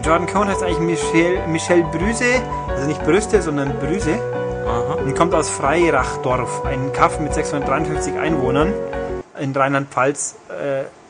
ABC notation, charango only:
X:1
M:2/4
L:1/16
Q:1/4=91
K:Bm
V:1 name="Charango"
[GBdgb]2 [Bdgb] [Bdb] [Bdgb]2 [Bdgb] [Bdb] | [GBdgb]2 [Bdgb] [Bdb] [Bdgb]2 [Bdgb] [Bdb] | [^Acf]2 [Acf] [cf] [cf]2 [Acf] [cf] | [Bdf]2 [Bdf] [df] [Bdf]2 [Bdf] [df] |
[GBdgb]2 [Bdgb] [Bdb] [Bdgb]2 [Bdgb] [Bdb] | [Bdf]2 [Bdf] [df] [Bdf]2 [Bdf] [df] | [^Acf]2 [Acf] [cf] [Acf]2 [Acf] [cf] |]